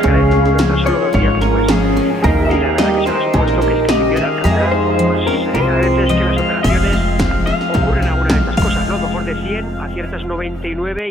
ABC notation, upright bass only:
X:1
M:4/4
L:1/8
Q:1/4=109
K:Fm
V:1 name="Upright bass" clef=bass
D,,4 A,,,4 | E,,4 B,,,4 | F,,4 C,,4 | F,,,4 C,,3 F,,,- |
F,,,8 |]